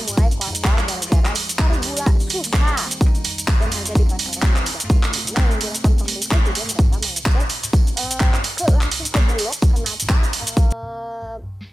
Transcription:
0.08 closed hi-hat, tambourine, cabasa
0.17 kick, closed hi-hat, tambourine, cabasa
0.31 closed hi-hat, tambourine, cabasa
0.41 open hi-hat, tambourine
0.55 closed hi-hat, tambourine, cabasa
0.64 kick, clap, closed hi-hat, cabasa
0.78 clap, closed hi-hat, tambourine, cabasa
0.88 open hi-hat, tambourine
1.02 closed hi-hat, tambourine, cabasa
1.12 kick, closed hi-hat, tambourine, cabasa
1.25 clap, closed hi-hat, tambourine, cabasa
1.35 open hi-hat, tambourine
1.49 closed hi-hat, tambourine, cabasa
1.59 kick, clap, closed hi-hat, cabasa
1.72 closed hi-hat, tambourine, cabasa
1.82 open hi-hat, tambourine
1.97 closed hi-hat, tambourine, cabasa
2.06 kick, closed hi-hat, tambourine, cabasa
2.20 closed hi-hat, tambourine, cabasa
2.30 open hi-hat, tambourine
2.43 closed hi-hat, tambourine, cabasa
2.53 kick, clap, closed hi-hat, tambourine, cabasa
2.67 closed hi-hat, tambourine, cabasa
2.77 open hi-hat, tambourine
2.91 closed hi-hat, tambourine, cabasa
3.01 kick, closed hi-hat, tambourine, cabasa
3.15 closed hi-hat, tambourine, cabasa
3.24 open hi-hat, tambourine
3.38 closed hi-hat, tambourine, cabasa
3.48 kick, clap, closed hi-hat, cabasa
3.62 closed hi-hat, tambourine, cabasa
3.71 open hi-hat, tambourine
3.85 closed hi-hat, tambourine, cabasa
3.95 kick, closed hi-hat, tambourine, cabasa
4.09 closed hi-hat, tambourine, cabasa
4.19 open hi-hat, tambourine
4.33 closed hi-hat, tambourine, cabasa
4.42 kick, clap, closed hi-hat, cabasa
4.56 clap, closed hi-hat, tambourine, cabasa
4.66 open hi-hat, tambourine
4.80 closed hi-hat, tambourine, cabasa
4.89 kick, closed hi-hat, tambourine, cabasa
5.03 clap, closed hi-hat, tambourine, cabasa
5.13 open hi-hat, tambourine
5.27 closed hi-hat, tambourine, cabasa
5.37 kick, clap, closed hi-hat, cabasa
5.51 closed hi-hat, tambourine, cabasa
5.61 open hi-hat, tambourine
5.74 closed hi-hat, tambourine, cabasa
5.84 kick, closed hi-hat, tambourine, cabasa
5.98 closed hi-hat, tambourine, cabasa
6.08 open hi-hat, tambourine
6.22 closed hi-hat, tambourine, cabasa
6.31 kick, clap, closed hi-hat, cabasa
6.45 closed hi-hat, tambourine, cabasa
6.55 open hi-hat, tambourine
6.68 closed hi-hat, tambourine, cabasa
6.79 kick, closed hi-hat, tambourine, cabasa
6.93 closed hi-hat, tambourine, cabasa
7.03 open hi-hat, tambourine
7.16 closed hi-hat, tambourine, cabasa
7.26 kick, clap, closed hi-hat, tambourine, cabasa
7.40 closed hi-hat, tambourine, cabasa
7.49 open hi-hat, tambourine
7.63 closed hi-hat, tambourine, cabasa
7.73 kick, closed hi-hat, tambourine, cabasa
7.87 closed hi-hat, tambourine, cabasa
7.97 open hi-hat, tambourine
8.11 closed hi-hat, tambourine, cabasa
8.20 kick, clap, closed hi-hat, tambourine, cabasa
8.33 clap, closed hi-hat, tambourine, cabasa
8.44 open hi-hat, tambourine
8.58 closed hi-hat, tambourine, cabasa
8.68 kick, closed hi-hat, tambourine, cabasa
8.81 clap, closed hi-hat, tambourine, cabasa
8.91 open hi-hat, tambourine
9.05 closed hi-hat, tambourine, cabasa
9.15 kick, clap, closed hi-hat, cabasa
9.28 closed hi-hat, tambourine, cabasa
9.38 open hi-hat, tambourine
9.52 closed hi-hat, tambourine, cabasa
9.62 kick, closed hi-hat, tambourine, cabasa
9.76 closed hi-hat, tambourine, cabasa
9.86 open hi-hat, tambourine
10.00 closed hi-hat, tambourine, cabasa
10.09 kick, clap, closed hi-hat, cabasa
10.23 closed hi-hat, tambourine, cabasa
10.33 open hi-hat, tambourine
10.47 closed hi-hat, tambourine, cabasa
10.57 kick, closed hi-hat, tambourine, cabasa

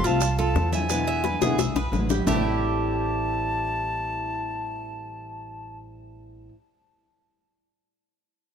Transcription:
0.03 C2 F3 A3 C4 F4 A5, maracas
0.21 muted steel-string acoustic guitar stroke, high bongo, high conga, maracas
0.38 F4 A4 A5, high conga, maracas
0.55 E2 A3 C4 F4, high bongo, low bongo, high conga, maracas
0.72 E4 E5 G#5, high conga, maracas
0.89 B2 D3 G#3 B3 E4 B4, high bongo, high conga, maracas
1.07 E5, high bongo, high conga, maracas
1.24 D3 G#3 B3 B4, high bongo, high conga, maracas
1.41 B1 D3 G#3 B3 E4 G#4, high bongo, high conga, low conga, maracas
1.59 E5, muted steel-string acoustic guitar stroke, high bongo, high conga, low conga, maracas
1.75 B1 B4, low bongo, high conga, maracas
1.92 A1 D3 G#3 B3 E4, low bongo, high conga, maracas
2.10 G4, low bongo, high conga, maracas
2.26 A1 A2 E3 G3 A3 C4 E4 G4 A5, low bongo, low conga, maracas

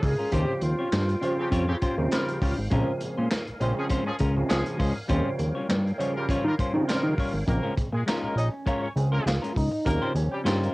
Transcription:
Already playing: F3 C#4 G#4 A#4 F5 G#5
0.02 C#2 G#4, muted clean electric guitar stroke, kick, open hi-hat
0.18 G#3 C#4 F4 A#4
0.31 D#2 C#3 F3 G3 A#3 C#4 F4 G4 C5 F5 G5, kick, closed hi-hat
0.40 C4
0.61 D#2 F4, muted clean electric guitar stroke, closed hi-hat
0.79 C#4 F4 G4 C#5
0.91 G2, muted clean electric guitar stroke, snare, clap, closed hi-hat
1.09 closed hi-hat
1.21 C#3 F3 G3 C4 C#4 F4 G4 C#5, closed hi-hat
1.38 C#3 C4 G4, muted clean electric guitar stroke
1.51 F2 C#4 F4 G4 C#5, kick, closed hi-hat
1.67 C#3 C4 G4, muted clean electric guitar stroke
1.82 C#4 F4 G4 C5, kick, closed hi-hat
1.98 D#2 C#3 F3 G3 C4
2.11 G3 F4 A#4, muted clean electric guitar stroke, snare, clap, closed hi-hat
2.28 closed hi-hat
2.42 C#2 C#4 F4 G4 C#5, kick, open hi-hat
2.58 G#1, muted clean electric guitar stroke
2.70 A#1 C#3 F3 G#3 C4 C#4 F4 A#4 G#5, kick, closed hi-hat
3.01 A#2, muted clean electric guitar stroke, closed hi-hat
3.18 A#2 G#3 C#4 F4 C5
3.30 muted clean electric guitar stroke, snare, clap, closed hi-hat
3.47 A#1, closed hi-hat
3.60 A#1 C#3 F3 G#3 C4 C#4 F4 C5, closed hi-hat
3.77 F3 C#4 G#4, muted clean electric guitar stroke
3.89 G#3 C#4 F4 C5, kick, closed hi-hat
4.06 F3 C#4 G#4, muted clean electric guitar stroke
4.19 C#2 G#3 C#4 F4 A#4, kick, closed hi-hat
4.36 C#3 F3 G#3 C4, muted clean electric guitar stroke
4.49 C#2 F3 C#4 G#4, muted clean electric guitar stroke, snare, clap, closed hi-hat
4.66 closed hi-hat
4.78 C#2 G#3 C#4 F4 C5, kick, open hi-hat
5.08 D#2 C#3 F3 G3 C4 C#4 F4 A#4 C5 C#5 G5, kick, closed hi-hat
5.39 D#2, muted clean electric guitar stroke, closed hi-hat
5.55 G3 C#4 F4 C#5
5.69 G2, muted clean electric guitar stroke, snare, clap, closed hi-hat
5.87 closed hi-hat
5.98 C#3 F3 G3 C#4 F4 C#5, closed hi-hat
6.16 G3 F4 A#4, muted clean electric guitar stroke
6.29 G3 C#4 F4 C#5, kick, closed hi-hat
6.45 D#3 G3 F4 A#4, muted clean electric guitar stroke
6.58 G3 C#4 F4 C5, kick, closed hi-hat
6.74 C#3 D#3 F3 G3 C4, muted clean electric guitar stroke
6.88 G3 F4 A#4, muted clean electric guitar stroke, snare, clap, closed hi-hat
7.03 D#3
7.18 G3 C#4 F4 C#5, kick, open hi-hat
7.33 G#1, muted clean electric guitar stroke
7.47 A#1 C#3 G#3 A#3 C4 A#4, muted clean electric guitar stroke, kick, closed hi-hat
7.63 G#3 C#4 F4 A#4
7.76 A#2, muted clean electric guitar stroke, kick, closed hi-hat
7.92 A#2 G#3 G#4, muted clean electric guitar stroke
8.06 G#3 C#4 D#4 F4 A#4, snare, clap, closed hi-hat
8.23 A#1 A#3 A#4
8.36 A#1 C#4 D#4 D#5, muted clean electric guitar stroke, closed hi-hat
8.52 muted clean electric guitar stroke
8.66 G#3 C#4 F4 A#4 C#5, kick, closed hi-hat
8.82 C#4 C#5
8.96 C#2 C#3 G#3 C4 G#4, muted clean electric guitar stroke, closed hi-hat
9.12 G#3 A#3 C#4 F4 A#4 C5
9.26 C#2 F4, snare, clap, closed hi-hat
9.42 G#3 C#4 F4 A#4, closed hi-hat
9.54 C#2 D#4, muted clean electric guitar stroke, kick, open hi-hat
9.72 muted clean electric guitar stroke
9.85 D#2 C#3 F3 G3 A#3 C4 A#4, muted clean electric guitar stroke, kick, closed hi-hat
10.02 C#4 F4 G4 C5
10.15 D#2 C#4, muted clean electric guitar stroke, closed hi-hat
10.32 G3 G4, muted clean electric guitar stroke
10.44 G2 C#4 D#4 F4 G4 C5, snare, clap, closed hi-hat
10.63 A#3 A#4, closed hi-hat

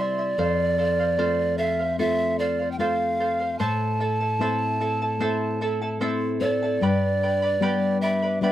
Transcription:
Already playing: C3 G3 C4 E4
0.00 E4 C5 D5 E5 C6
0.18 E4 E5 C6
0.38 F2 A4 C5 F5
0.78 A4 C5 F5
0.99 C5 F5
1.18 A3 C4 F4 A4 C5 F5
1.58 A4 C5 E5 F5
1.79 C5 F5
1.99 A3 C4 F4 A4 C5 E5
2.39 A4 C5 D5 F5
2.59 C5 F5
2.72 G5
2.79 A3 C4 F4 A4 C5 F5
3.20 A4 C5 F5
3.40 C5 F5
3.59 A2 E4 A4 C5 E5 A5
4.00 E4 A4 E5 A5
4.20 E4 A4 A5
4.39 A3 C4 E4 A4 C5 E5 A5
4.80 E4 A4 E5 A5
5.02 E4 A4 A5
5.19 A3 C4 E4 A4 C5 E5 A5
5.61 E4 A4 E5 A5
5.82 E4 A4 A5
6.00 A3 C4 E4 A4 C5 E5 A5
6.41 E4 A4 C5 D5 E5 A5
6.63 E4 A4 A5
6.81 G2 G4 B4 D5 G5 B5
7.23 B4 D5 G5 B5
7.42 B4 D5 B5
7.60 G3 B3 D4 G4 B4 D5 G5 B5
8.01 B4 D5 E5 G5 B5
8.22 B4 D5 B5
8.41 G3 B3 D4 G4 B4 D5 E5 G5 B5

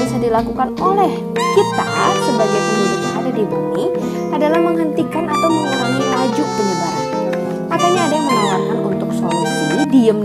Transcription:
0.05 C3 A#3
0.36 A#3
0.55 G3 A#3
0.85 A#4
1.05 G2 A#3
1.36 A#4 C6
1.55 A#2 A#5
1.72 G5
1.85 A2 F5
2.04 G2 B3 F4 B4 D5
2.21 A#4
2.34 F4 G4
2.53 G3 F4
2.84 F4
3.02 D3 B3
3.33 F4
3.51 G3 B4
3.82 F4
4.01 G2 B3 F4 B4
4.30 F4
4.49 G3 B4
4.80 F4
4.99 D3 B3
5.30 F4 D6
5.48 B2 A#5
5.65 G5
5.78 C3
5.83 F5
5.97 D3 C4 F#4 A4 D5
6.15 A#4
6.28 F#4
6.32 A4
6.46 F#3 F#4
6.77 F#4
6.96 A2 C4
7.26 F#4
7.44 E3
7.74 D3
7.79 D5
7.93 C3 A#3 E4 A#4 G5
8.13 A#5
8.23 E4
8.29 C6
8.42 G3 A#4
8.72 E4
8.92 G2 A#3
9.22 E4
9.28 A#5
9.42 G3 A#4 G5
9.72 E4
9.77 G5

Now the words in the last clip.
bisa dilakukan oleh kita sebagai penduduk yang ada di bumi adalah menghentikan atau mengurangi laju penyebaran. Makanya ada yang menawarkan untuk solusi diem